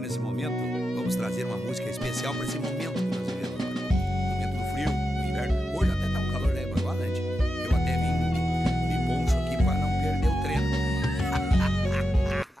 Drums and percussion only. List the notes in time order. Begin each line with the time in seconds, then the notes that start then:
2.01 snare
2.16 snare
2.32 snare
2.48 snare
2.63 snare
2.80 snare
2.96 snare
3.12 snare
3.28 snare
3.43 snare
3.59 snare
3.75 snare
3.90 kick, crash
4.23 closed hi-hat
4.54 closed hi-hat
4.86 snare, closed hi-hat
5.19 closed hi-hat
5.49 kick, closed hi-hat
5.81 kick, closed hi-hat
6.13 closed hi-hat
6.44 kick, closed hi-hat
6.76 snare, closed hi-hat
7.09 closed hi-hat
7.39 kick, closed hi-hat
7.71 kick, closed hi-hat
8.03 closed hi-hat
8.34 closed hi-hat
8.65 snare, closed hi-hat
8.98 closed hi-hat
9.28 kick, closed hi-hat
9.60 kick, closed hi-hat
9.92 closed hi-hat
10.23 kick, closed hi-hat
10.56 snare
10.72 snare
11.03 mid tom
11.19 mid tom
11.35 floor tom
11.51 kick, crash
11.83 ride
12.14 kick, ride